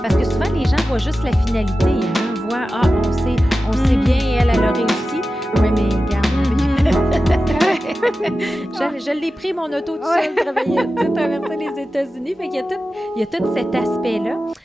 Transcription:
Already playing: F#3 B3 D#4 E4 F#4
0.10 F#1 F#3 G#3 A3 C#4 E4 G#5 E6, kick, closed hi-hat
0.15 A3 G#4
0.30 closed hi-hat
0.45 closed hi-hat
0.65 A1, kick, closed hi-hat
0.78 snare, clap, closed hi-hat
0.99 closed hi-hat
1.14 closed hi-hat
1.33 F#1, kick, closed hi-hat
1.47 closed hi-hat
1.68 closed hi-hat
1.80 F#3 A3 C#4 E4, kick, closed hi-hat
1.84 F#4
2.02 snare, closed hi-hat
2.15 snare, clap, closed hi-hat
2.36 closed hi-hat
2.50 closed hi-hat
2.69 closed hi-hat
2.82 E1 F#3 B3 D#4 E4 G#4 F#5 D#6, kick, closed hi-hat
2.86 F#4
2.93 G#4
3.04 closed hi-hat
3.18 closed hi-hat
3.38 G#1, kick, closed hi-hat
3.52 snare, clap, closed hi-hat
3.73 closed hi-hat
3.85 kick, closed hi-hat
4.06 G#1, kick, closed hi-hat
4.20 closed hi-hat
4.40 kick, closed hi-hat
4.52 F#3 B3 D#4 E4, closed hi-hat
4.57 B4
4.75 closed hi-hat
4.88 snare, clap, closed hi-hat
5.09 closed hi-hat
5.23 closed hi-hat
5.42 closed hi-hat
5.53 A1 A3 B3 C#4 E4, kick, closed hi-hat
5.58 G#4
5.77 closed hi-hat
5.91 closed hi-hat
6.11 C#2, closed hi-hat
6.24 snare, clap, closed hi-hat
6.45 closed hi-hat
6.59 closed hi-hat
6.78 A1, kick, closed hi-hat
6.90 E1 F#3 B3 D#4 E4, closed hi-hat
6.95 G#4
7.13 closed hi-hat
7.23 F#3 B3 D#4 E4, kick, closed hi-hat
7.28 F#4
7.47 snare, closed hi-hat
7.60 snare, clap, closed hi-hat
7.81 closed hi-hat
7.95 closed hi-hat
8.14 closed hi-hat
8.27 F#3 B3 E4 G#4 D#5
8.31 G#4
8.64 E4
9.67 G#4
10.22 F#4
10.66 F#3 B3 D#4 E4
10.70 F#4
11.00 F#3 A3 C#4 E4
11.05 G#4
11.37 G#4
12.39 F#4
12.94 G#4
13.39 F#3 A3 C#4 E4
13.44 G#4
13.72 F#3 B3 E4 G#4 D#5
13.77 G4
13.84 G#4
14.10 E4

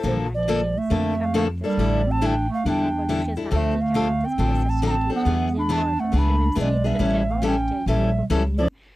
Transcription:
0.03 A#1 D3 F3 A#3 D4 A4 C5
0.34 F3 D5
0.48 D3 F3 A#3 D4 A4
0.77 A3 E5
0.90 F2 D3 F3 A#3 D4 A4
1.20 A3 F5
1.34 D3 F3 A3 A#3 D4 A4 F5
1.62 G3 A#3 D4 A4 D5
1.78 A1 D3 G3 D4 E4 A4
2.07 C4
2.11 A5
2.21 D3 G3 D4 E4 A4
2.26 G5
2.49 A3
2.54 F5
2.65 E2 D3 G3 D4 E4 A4 G5
3.09 D3 G3 D4 E4 A4
3.37 D4 E4 A4
3.51 D2 D3 F3 A3 C4 D4 A4
3.55 E5
3.81 A3 F5
3.94 D3 F3 C4 D4 A4
4.25 C4 G5
4.38 A1 D3 F3 C4 D4 A4
4.69 C4 A5
4.82 D3 F3 C4 D4 A4
4.86 C4 A#5
4.91 A5
5.10 C4 D4 A4
5.15 B3 F#5
5.25 E2 E3 B3 D4 G#4
5.58 D4 B5
5.69 E3 B3 D4 G#4 A5
5.99 A3 F#5
6.12 C#2 E3 B3 D4 G#4
6.16 D4 B5
6.55 B1 E3 G#3 B3 D4 G#4
6.60 D5
6.84 G3 B3 D4 G#4 E5
6.99 A1 E3 G3 C#4 E4 A4
7.29 A3 F5
7.42 E3 G3 C#4 E4 A4
7.47 C#4 G5
7.86 A#1 E3 G3 C#4 E4 A4 E5
7.91 G3
8.30 C#2 E3 G3 C#4 E4 A4
8.58 F3 C#4 E4 A4 D5

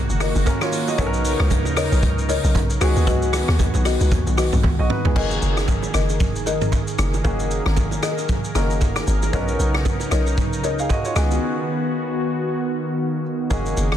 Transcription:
Already playing: D#3 A#3 C#4 D#4 F#4 A#4
0.09 F#1, shaker
0.20 G#4 A#4 D#5, cross-stick, open hi-hat, low bongo, shaker
0.35 F#1, shaker
0.46 C#4 A#4, kick, hi-hat pedal, high bongo, shaker
0.61 F4 C#5, cross-stick, shaker
0.73 open hi-hat, shaker
0.88 F#4 D#5, low bongo, shaker
0.98 B1 C#3 B3 C#4 D#4 F#4 A4 A#4 C#5 D#5, kick, hi-hat pedal, low conga, shaker
1.07 A#4
1.14 shaker
1.25 open hi-hat, shaker
1.40 C#2, cross-stick
1.50 kick, hi-hat pedal, high bongo, low conga, shaker
1.65 D#2, low bongo, shaker
1.77 A#4 C#5 D#5, cross-stick, open hi-hat, shaker
1.92 B1, shaker
2.03 C#2, kick, hi-hat pedal, low conga, shaker
2.18 shaker
2.29 A#4 C#5 D#5, open hi-hat, low bongo, shaker
2.44 B1, shaker
2.55 B1, kick, hi-hat pedal, high bongo, shaker
2.70 shaker
2.81 C#2 D#3 B3 C#4 D#4 F#4 G#4 B4 D#5, cross-stick, open hi-hat, shaker
2.96 D#2, low bongo, shaker
3.07 C#2 F#4 B4 D#5, kick, hi-hat pedal, low conga, shaker
3.22 shaker
3.33 cross-stick, open hi-hat, shaker
3.48 D#2, cross-stick
3.59 kick, hi-hat pedal, high bongo, low conga, shaker
3.74 B1, low bongo, shaker
3.85 F#4 B4 D#5, cross-stick, open hi-hat, shaker
4.01 C#2, shaker
4.12 D#2, kick, hi-hat pedal, low conga, shaker
4.27 B1, shaker
4.37 F#4 B4 D#5, cross-stick, open hi-hat, low bongo, shaker
4.53 B1, mid tom, shaker
4.63 C#2, kick, high tom, high bongo
4.79 B1 F#4 D#5
4.90 D#4 B4, mid tom
5.05 C#2 B3 G#4, floor tom, low bongo
5.15 F#1 D#3 A#3 C#4 D#4 F#4 G#4 A#4 D#5, kick, crash, low conga
5.31 shaker
5.42 F#1, shaker
5.57 cross-stick, shaker
5.68 kick, high bongo, low conga, shaker
5.82 low bongo, shaker
5.94 F#1 G#4 A#4 D#5, cross-stick, shaker
6.09 high bongo, shaker
6.20 kick, low conga, shaker
6.36 shaker
6.46 G#1 G#4 A#4 D#5, low bongo, shaker
6.61 mid tom, shaker
6.72 kick, high bongo, shaker
6.87 shaker
6.99 F#1, cross-stick, shaker
7.14 low bongo, shaker
7.24 F#1 A#3 C#4 D#4 F#4 G#4 A#4 D#5, kick, low conga, shaker
7.40 shaker
7.51 shaker
7.66 G#1, cross-stick
7.77 kick, high bongo, low conga, shaker
7.91 low bongo, shaker
8.03 G#4 A#4 D#5, cross-stick, shaker
8.18 high bongo, shaker
8.29 kick, low conga, shaker
8.44 shaker
8.55 F#1 A#3 C#4 D#4 F#4 G#4 A#4 D#5, cross-stick, low bongo, shaker
8.70 shaker
8.81 kick, high bongo, shaker
8.96 cross-stick, shaker
9.07 G#1, shaker
9.22 low bongo, shaker
9.33 B1 C#3 B3 C#4 D4 D#4 F#4 A#4 C#5 D#5, kick, low conga, shaker
9.40 D#4
9.48 shaker
9.59 B1, shaker
9.75 cross-stick
9.85 kick, high bongo, low conga, shaker
10.00 low bongo, shaker
10.11 B1 A#4 C#5 D#5, cross-stick, shaker
10.27 high bongo, shaker
10.38 kick, low conga, shaker
10.53 shaker
10.63 C#2 A#4 C#5 D#5, low bongo, shaker
10.79 G#4 F5, shaker
10.89 F#4 D#5, kick, high bongo, shaker
11.05 F4 C#5, shaker
11.15 C#2 D#3 B3 C#4 D#4 F#4 G#4, cross-stick, shaker
11.31 low bongo, shaker
13.50 F#1 A#3 C#4 D#4 F#4 G#4 A#4 D#5, kick, low conga, shaker
13.66 shaker
13.77 F#1, shaker
13.92 cross-stick

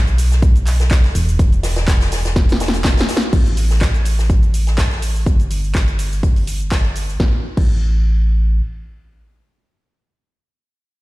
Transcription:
Already playing: B1
0.07 closed hi-hat, shaker
0.18 closed hi-hat, open hi-hat, shaker
0.32 snare, closed hi-hat, shaker
0.42 kick, closed hi-hat, shaker
0.56 closed hi-hat, shaker
0.66 clap, closed hi-hat, open hi-hat, shaker
0.80 snare, closed hi-hat, shaker
0.90 kick, snare, clap, closed hi-hat, shaker
1.04 snare, closed hi-hat
1.15 E1, closed hi-hat, open hi-hat, shaker
1.29 shaker
1.39 kick, closed hi-hat, shaker
1.52 closed hi-hat, shaker
1.63 snare, closed hi-hat, open hi-hat, shaker
1.76 snare, closed hi-hat, shaker
1.88 kick, snare, clap, closed hi-hat, shaker
2.01 snare, closed hi-hat, shaker
2.12 snare, closed hi-hat, open hi-hat, shaker
2.25 snare, closed hi-hat, shaker
2.36 kick, snare, closed hi-hat, shaker
2.49 snare, closed hi-hat, open hi-hat, shaker
2.60 snare, closed hi-hat, open hi-hat, shaker
2.68 snare
2.73 snare, closed hi-hat, shaker
2.84 kick, snare, clap, closed hi-hat, shaker
2.97 snare, closed hi-hat, shaker
3.01 snare
3.09 snare, closed hi-hat, open hi-hat, shaker
3.17 snare
3.22 closed hi-hat, shaker
3.33 A1, kick, closed hi-hat, crash, shaker
3.46 closed hi-hat, shaker
3.57 closed hi-hat, open hi-hat, shaker
3.70 snare, shaker
3.81 kick, snare, clap, closed hi-hat, shaker
3.94 closed hi-hat, shaker
4.05 closed hi-hat, open hi-hat, shaker
4.19 snare, shaker
4.30 kick, closed hi-hat, shaker
4.43 closed hi-hat, shaker
4.54 closed hi-hat, open hi-hat, shaker
4.67 snare, closed hi-hat, shaker
4.77 kick, snare, clap, closed hi-hat, shaker
4.91 snare, closed hi-hat
5.02 closed hi-hat, open hi-hat, shaker
5.16 shaker
5.26 G1, kick, closed hi-hat, shaker
5.40 closed hi-hat, shaker
5.51 closed hi-hat, open hi-hat, shaker
5.64 shaker
5.75 kick, snare, clap, closed hi-hat, shaker
5.88 closed hi-hat, shaker
5.99 closed hi-hat, open hi-hat, shaker
6.12 closed hi-hat, shaker
6.23 kick, closed hi-hat, shaker
6.36 closed hi-hat, open hi-hat, shaker
6.47 closed hi-hat, open hi-hat, shaker
6.61 closed hi-hat, shaker
6.72 kick, snare, clap, closed hi-hat, shaker
6.85 closed hi-hat
6.96 closed hi-hat, open hi-hat, shaker
7.09 closed hi-hat, shaker
7.20 A1, kick, snare
7.57 A1, kick, crash

